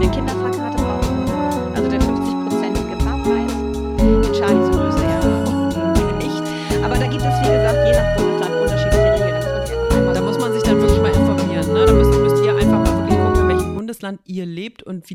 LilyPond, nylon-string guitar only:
\new Staff \with { instrumentName = "Nylon-string guitar" } { \time 4/4 \key b \mixolydian \tempo 4 = 122 << { <fis bis e'>4 r8 <fis bis e'>4 <fis bis e'>4 <ais e' gis'>8~ | <ais e' gis'>8 r8 <ais e' gis'>4 r8 <ais e' gis'>4. | <e a cis'>8 r8 <e a cis'>4. <e a cis'>4. | <b dis' gis'>4. <b dis' gis'>4. <b dis' gis'>4 |
r8 <b dis' gis'>4. <b dis' gis'>2 | <e a cis'>4 r8 <e a cis'>4 <e a cis'>4. | <e a cis'>4 r8 <e a cis'>4 <gis dis' fis'>4. | } \\ { gis,2 gis,2 | fis2 cis2 | fis,2 fis,2 | e2 b,2 |
e2 b,2 | b,2 fis,2 | b,2 fis,4 r4 | } >> }